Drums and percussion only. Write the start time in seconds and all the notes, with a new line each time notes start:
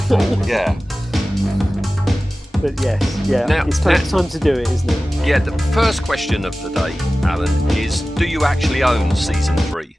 0.10 closed hi-hat
0.20 kick, snare, closed hi-hat
0.33 closed hi-hat
0.43 kick, open hi-hat
0.57 closed hi-hat
0.67 kick, closed hi-hat
0.80 closed hi-hat
0.90 open hi-hat
1.04 closed hi-hat
1.14 kick, snare, closed hi-hat
1.37 open hi-hat
1.51 closed hi-hat
1.60 kick, closed hi-hat
1.74 closed hi-hat
1.84 open hi-hat
1.97 closed hi-hat
2.07 kick, snare, closed hi-hat
2.21 closed hi-hat
2.31 open hi-hat
2.44 closed hi-hat
2.54 kick, closed hi-hat
2.68 closed hi-hat
2.78 open hi-hat
2.91 closed hi-hat
3.01 kick, snare, closed hi-hat
3.15 snare
3.24 open hi-hat
3.38 closed hi-hat
3.48 kick, closed hi-hat
3.61 closed hi-hat
3.71 open hi-hat, ride
3.85 closed hi-hat
3.95 kick, snare, closed hi-hat
4.08 closed hi-hat
4.18 kick, open hi-hat, ride
4.32 closed hi-hat
4.42 kick, closed hi-hat
4.55 closed hi-hat
4.65 open hi-hat, ride
4.79 closed hi-hat
4.89 kick, snare, closed hi-hat
5.12 open hi-hat, ride
5.26 closed hi-hat
5.35 kick, closed hi-hat
5.49 closed hi-hat
5.59 open hi-hat, ride
5.72 closed hi-hat
5.82 kick, snare, closed hi-hat
5.96 closed hi-hat
6.06 open hi-hat, ride
6.19 closed hi-hat
6.29 kick, closed hi-hat
6.43 closed hi-hat
6.53 open hi-hat, ride
6.66 closed hi-hat
6.76 kick, snare, closed hi-hat
6.90 snare
6.99 open hi-hat, ride
7.13 closed hi-hat
7.23 kick, closed hi-hat
7.36 closed hi-hat
7.46 open hi-hat, ride
7.60 closed hi-hat
7.70 kick, snare, closed hi-hat
7.83 closed hi-hat
7.93 kick, open hi-hat, ride
8.07 closed hi-hat
8.17 kick, closed hi-hat
8.30 closed hi-hat
8.40 open hi-hat, ride
8.54 closed hi-hat
8.64 kick, snare, closed hi-hat
8.87 open hi-hat, ride
9.01 closed hi-hat
9.10 kick, closed hi-hat
9.24 closed hi-hat
9.34 open hi-hat, ride
9.47 closed hi-hat
9.57 kick, snare, closed hi-hat
9.71 closed hi-hat